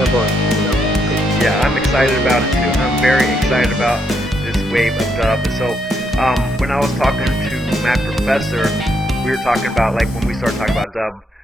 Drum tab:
CC |----------------|----------------|x---------------|----------------|
RD |x-x-x-x-x-x-x-x-|x-x-x-x-x-x-x-x-|----------------|----------------|
HH |----------------|----------------|--o-o-o-o-o-o-o-|o-o-o-o-o-o-o-o-|
SD |--o-o------oo---|--o-o-------o---|----o-------o---|----o-------o---|
BD |o-----o-o-----o-|o-----o-o-----o-|o-----o-o-----o-|o-----o-o-o---o-|

CC |----------------|----------------|
RD |----------------|----------------|
HH |o-o-o-o-o-o-o-o-|o-o-o-o-o-o-o-o-|
SD |----o-------o---|----o-------o---|
BD |o-----o-o-----o-|o-----o-o-o---o-|